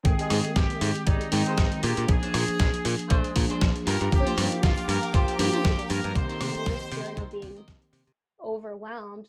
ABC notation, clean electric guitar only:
X:1
M:4/4
L:1/16
Q:"Swing 16ths" 1/4=118
K:Ablyd
V:1 name="Clean electric guitar"
z [GAe]3 z4 [GAd]2 z [GAc] z2 [DAB]2 | z [DAc]3 z4 [DAc]2 z [DAc] z2 [FGB]2 | z [FGc]3 z4 [FGc]2 z [FGc] z4 | z [EBc]3 z4 [EBc]2 z [EBe] z4 |]